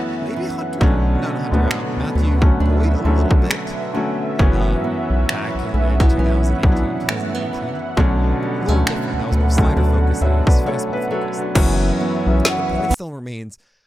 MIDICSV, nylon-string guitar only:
0, 0, Header, 1, 2, 480
1, 0, Start_track
1, 0, Key_signature, 2, "minor"
1, 0, Tempo, 895522
1, 434, Time_signature, 4, 2, 24, 8
1, 6937, End_track
2, 0, Start_track
2, 0, Title_t, "Nylon-string guitar"
2, 0, Program_c, 0, 24
2, 0, Note_on_c, 0, 42, 84
2, 0, Note_on_c, 0, 52, 54
2, 0, Note_on_c, 0, 59, 64
2, 0, Note_on_c, 0, 61, 67
2, 188, Note_off_c, 0, 52, 0
2, 195, Note_on_c, 0, 52, 59
2, 433, Note_off_c, 0, 61, 0
2, 434, Note_off_c, 0, 42, 0
2, 434, Note_on_c, 0, 47, 88
2, 438, Note_on_c, 0, 62, 74
2, 490, Note_off_c, 0, 52, 0
2, 674, Note_off_c, 0, 59, 0
2, 676, Note_on_c, 0, 57, 59
2, 914, Note_on_c, 0, 54, 56
2, 1148, Note_off_c, 0, 57, 0
2, 1154, Note_on_c, 0, 57, 59
2, 1388, Note_off_c, 0, 62, 0
2, 1395, Note_on_c, 0, 62, 67
2, 1633, Note_off_c, 0, 54, 0
2, 1635, Note_on_c, 0, 54, 57
2, 1868, Note_off_c, 0, 57, 0
2, 1875, Note_on_c, 0, 57, 60
2, 2113, Note_off_c, 0, 54, 0
2, 2115, Note_on_c, 0, 54, 57
2, 2354, Note_off_c, 0, 47, 0
2, 2354, Note_on_c, 0, 42, 88
2, 2355, Note_off_c, 0, 62, 0
2, 2357, Note_on_c, 0, 61, 71
2, 2410, Note_off_c, 0, 57, 0
2, 2595, Note_on_c, 0, 59, 58
2, 2834, Note_off_c, 0, 54, 0
2, 2837, Note_on_c, 0, 52, 58
2, 3075, Note_off_c, 0, 59, 0
2, 3077, Note_on_c, 0, 57, 60
2, 3215, Note_off_c, 0, 57, 0
2, 3215, Note_on_c, 0, 59, 50
2, 3311, Note_off_c, 0, 61, 0
2, 3317, Note_on_c, 0, 61, 70
2, 3550, Note_off_c, 0, 52, 0
2, 3557, Note_on_c, 0, 52, 54
2, 3795, Note_off_c, 0, 59, 0
2, 3797, Note_on_c, 0, 57, 63
2, 3937, Note_off_c, 0, 57, 0
2, 3937, Note_on_c, 0, 59, 54
2, 4030, Note_off_c, 0, 52, 0
2, 4036, Note_on_c, 0, 52, 58
2, 4274, Note_off_c, 0, 42, 0
2, 4276, Note_off_c, 0, 61, 0
2, 4276, Note_on_c, 0, 47, 86
2, 4279, Note_on_c, 0, 62, 71
2, 4331, Note_off_c, 0, 52, 0
2, 4332, Note_off_c, 0, 59, 0
2, 4516, Note_on_c, 0, 55, 56
2, 4654, Note_off_c, 0, 55, 0
2, 4654, Note_on_c, 0, 57, 51
2, 4755, Note_on_c, 0, 54, 57
2, 4990, Note_off_c, 0, 57, 0
2, 4996, Note_on_c, 0, 57, 57
2, 5228, Note_off_c, 0, 62, 0
2, 5235, Note_on_c, 0, 62, 67
2, 5472, Note_off_c, 0, 54, 0
2, 5474, Note_on_c, 0, 54, 57
2, 5709, Note_off_c, 0, 57, 0
2, 5716, Note_on_c, 0, 57, 62
2, 5951, Note_off_c, 0, 54, 0
2, 5953, Note_on_c, 0, 54, 59
2, 6194, Note_on_c, 0, 42, 89
2, 6195, Note_off_c, 0, 47, 0
2, 6250, Note_off_c, 0, 62, 0
2, 6251, Note_off_c, 0, 57, 0
2, 6434, Note_on_c, 0, 59, 63
2, 6672, Note_off_c, 0, 54, 0
2, 6674, Note_on_c, 0, 52, 63
2, 6912, Note_off_c, 0, 59, 0
2, 6915, Note_on_c, 0, 59, 63
2, 6937, Note_off_c, 0, 42, 0
2, 6937, Note_off_c, 0, 52, 0
2, 6937, Note_off_c, 0, 59, 0
2, 6937, End_track
0, 0, End_of_file